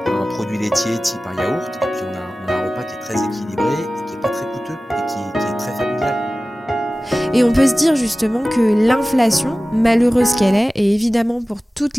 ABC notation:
X:1
M:4/4
L:1/16
Q:1/4=68
K:A#phr
V:1 name="Upright piano"
B3 [Ec]3 [Fd]2 [Fc]3 [Fd]3 G2 | [DA]3 [Ec]3 [Ge]2 [Gd]2 [Fd] [Ge]3 [Ge]2 | [Fd]2 [Fd]4 [DB]2 [CA]4 z2 [B,G]2 |]
V:2 name="Upright piano" clef=bass
[B,,F,D]2 z12 [A,,G,D]2- | [A,,G,D]4 z4 [A,,G,D]2 z6 | [D,F,C]6 z4 [D,F,C]2 z4 |]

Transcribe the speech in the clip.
produit laitier type un yaourt, et puis on a, un repas qui est très équilibré et qui est pas très coûteux et qui est très familial. Et on peut se dire justement que l'inflation, malheureuse qu'elle est, et évidemment pour toute